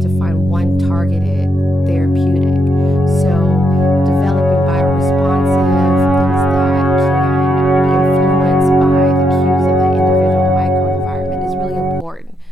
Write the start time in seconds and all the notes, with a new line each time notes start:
Already playing: F#2 C#3 F#4 C#5 F#5
10.99 F#2 C#3, impact